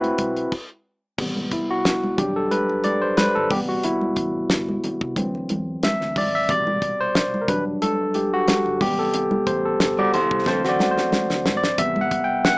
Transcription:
Already playing: A2 C4 E4 F#4 B4
0.04 closed hi-hat, muted conga
0.18 B1, kick, closed hi-hat, high conga
0.36 closed hi-hat
0.52 kick, crash
1.18 A1 C3 G3 B3, kick, crash, muted conga, low conga
1.36 high conga
1.51 E4, kick, closed hi-hat
1.70 F#4
1.85 snare, closed hi-hat, muted conga
2.04 high conga
2.17 E1 F#3 G3 D4 G4, kick, closed hi-hat, low conga
2.36 A4
2.51 B4, closed hi-hat, muted conga, high conga
2.70 muted conga
2.84 D5, closed hi-hat, high conga
3.02 C5
3.17 B4, snare, closed hi-hat, muted conga, high conga
3.35 G1 A4, muted conga
3.50 A1 C3 G3 B3 G4, kick, open hi-hat, high conga, low conga
3.69 F#4
3.83 E4, closed hi-hat, muted conga, low conga
4.01 muted conga, high conga
4.16 A1, kick, closed hi-hat
4.50 G1, snare, closed hi-hat, muted conga
4.68 muted conga, high conga
4.84 closed hi-hat, low conga
5.01 C2, kick
5.16 D2 E3 F#3 C4, kick, closed hi-hat, muted conga, high conga
5.35 muted conga
5.49 E2, closed hi-hat, high conga
5.83 E5, snare, closed hi-hat, muted conga, high conga
6.01 D2, snare
6.16 G#1 D5, kick, open hi-hat, high conga, low conga
6.35 E5
6.49 A1 B2 C3 G3 D5, kick, closed hi-hat, muted conga, low conga
6.67 high conga
6.82 kick, closed hi-hat
7.01 C5
7.15 snare, closed hi-hat, muted conga
7.34 muted conga, high conga
7.41 A#4
7.48 E1 F#3 G3 D4 B4, kick, closed hi-hat, low conga
7.82 A4, closed hi-hat, muted conga, high conga
8.14 G4, closed hi-hat, high conga
8.34 F#4
8.48 snare, closed hi-hat, muted conga, high conga
8.66 G1, muted conga
8.81 A1 C3 G3 B3 G4, kick, open hi-hat, high conga, low conga
8.99 A4
9.14 closed hi-hat, muted conga, low conga
9.31 muted conga, high conga
9.47 A1 C5, kick, closed hi-hat
9.65 A4
9.80 G1, snare, closed hi-hat
9.98 F#4 D5, high conga
10.14 E4 C5, closed hi-hat, low conga
10.31 C2, kick
10.46 D2 E3 F#3 C4 A4 C5, kick, snare, high conga
10.64 A3 F#4, snare, muted conga
10.69 D5
10.79 E2, snare, high conga
10.91 C5
10.98 snare
11.12 snare, high conga
11.30 D2, snare, muted conga
11.46 G#1, snare, high conga, low conga
11.57 D5
11.64 snare
11.78 A1 C3 G3 B3 E5, kick, closed hi-hat, muted conga, low conga
11.96 muted conga, high conga
12.01 F#5
12.11 kick, closed hi-hat
12.24 G5
12.45 F#5, snare, closed hi-hat, muted conga

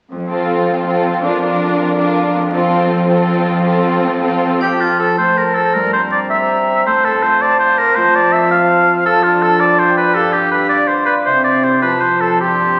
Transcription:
0.12 F2
0.30 C4 F4 A4
0.49 A4
0.68 F2 C5
0.87 C4 F4 A4 F5
1.06 A4
1.23 F2 D4 F4 A#4
1.42 D4 F4 A#4
1.61 A#4
1.79 F2 D5
1.97 D4 F4 A#4 F5
2.16 A#4
2.34 F2
2.52 C4 F4 A4
2.71 A4
2.90 F2 C5
3.07 C4 F4 A4 F5
3.27 A4
3.45 F2
3.64 C4 F4 A4
3.83 A4
4.02 F2 C5
4.21 C4 F4 A4 F5
4.41 A4
4.60 F2 F4 G4 A5, triangle
4.80 C4 F4
4.99 A4
5.18 A3 C5 A5
5.36 A#4 A5
5.55 A4 C5
5.74 G2 G3 A#4 A#5
5.93 C4 C5
6.11 G4 D5
6.30 C5 E5 A#5
6.49 G5
6.67 C5
6.86 A2 A3 C5 A5
7.04 C4 A4
7.23 F4 C5
7.41 C5 D5
7.59 C5 F5
7.78 A#4 C5
7.95 F2 F4 C5 A5
8.15 C4 D5
8.32 F4 E5
8.51 C5 F5 A5
8.69 F5
8.87 C5
9.05 F2 F4 A4 A5
9.23 D4 F4
9.42 F4 A4
9.60 D5 A5
9.79 C5 F5
9.89 G5
9.97 B4 D5
10.14 G2 G4 A4 F5
10.32 D4 G4
10.51 F4 B4
10.69 D5 F5
10.87 C5 F5
11.06 B4 D5
11.25 C3 C4 C5 E5
11.44 C4 D5
11.63 E4 G4 C5
11.82 F2 F4 B4 A5
12.01 C4 C5
12.21 F4 A4
12.41 G2 G4 C6
12.61 C4

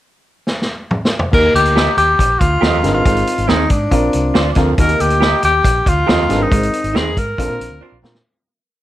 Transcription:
0.47 snare
0.62 snare
0.91 mid tom
1.05 snare
1.19 floor tom
1.32 D#2 A#3 D#4 G4 A#4, kick, crash
1.54 D2 G4, closed hi-hat
1.65 closed hi-hat
1.75 G4 A#4 D#5, snare
1.97 D#2 G4, closed hi-hat
2.19 A#1, kick, closed hi-hat
2.39 D2 F4, kick, closed hi-hat
2.61 D#2 F2 G4 A#4 D#5, snare
2.83 G#1 G2 C4 D#4 G#4 A#4, snare, closed hi-hat
2.94 F4
3.05 G#1 G#2, kick, closed hi-hat
3.16 closed hi-hat
3.27 closed hi-hat
3.38 G#1, closed hi-hat
3.48 D#2 C4 D#4 G#4 A#4, snare
3.70 G#2 D4, kick, closed hi-hat
3.91 A#1 C4 D4 F4 A#4, kick, closed hi-hat
4.13 C2, closed hi-hat
4.34 D2 F4 C5 D5, snare
4.55 D2 F2 C4 D4 F4 A#4, kick, snare, closed hi-hat
4.77 D#2 A#3 D#4 F#4 A#4, kick, closed hi-hat
4.85 G4
4.89 closed hi-hat
5.00 D2 G4, closed hi-hat
5.10 closed hi-hat
5.20 G4 A#4 D#5, snare
5.43 D#2 G4, closed hi-hat
5.64 A#1, kick, closed hi-hat
5.86 D2 F4, kick, closed hi-hat
6.07 D#2 F2 G4 A#4 D#5, snare
6.29 G#1 G2 C4 D#4 G#4 A4, snare, closed hi-hat
6.36 A#4
6.42 D#4
6.51 G#1 G#2, kick, closed hi-hat
6.63 closed hi-hat
6.73 closed hi-hat
6.84 G#1, closed hi-hat
6.94 D#2 D#4 G#4 A#4 C5, snare
7.17 G#2 A#4, kick, closed hi-hat
7.38 A#1 C4 D4 F4 A4, kick, closed hi-hat
7.45 A#2 A#4
7.60 A#1, closed hi-hat
7.70 D2
7.81 D4 F4 C5
7.92 A#1
8.03 A#2 C4 D4 F4 A#4, snare
8.15 snare

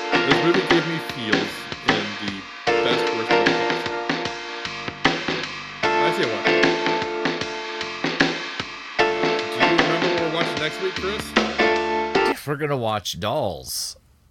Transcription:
0.12 A#3 D4 F4 A#4, snare
0.31 snare, ride
0.54 snare
0.70 snare, ride
1.09 kick, ride
1.32 snare, ride
1.49 F1
1.72 kick, ride
1.88 snare, ride
2.28 kick, ride
2.67 G1 A#3 D4 F4 A4, kick, ride
2.91 snare
3.07 ride
3.29 A#3 D4 F4 A#4, snare
3.46 snare, ride
3.70 snare
3.86 kick, ride
4.09 snare
4.25 kick, ride
4.65 G1, ride
4.88 kick
5.05 snare, ride
5.28 G1, snare
5.43 ride
5.83 G1 A3 D4 F4 A4, kick, ride
6.23 ride
6.45 A3 D4 F4 C5, snare
6.63 snare, ride
6.86 snare
7.02 kick, ride
7.25 snare
7.41 kick, ride
7.81 F1, ride
8.04 snare
8.20 snare, ride
8.60 kick, ride
8.99 G1 A3 D4 F4 A4, kick, ride
9.23 snare
9.39 ride
9.60 A3 D4 F4 C5, snare
9.78 snare, ride
10.02 snare
10.18 kick, ride
10.41 snare
10.57 kick, ride
10.96 D2, ride
11.20 kick
11.36 snare, ride
11.59 A3 D4 F4 D5, snare
11.76 ride
12.15 G1 A#3 D4 F4 G4 A4, kick, ride

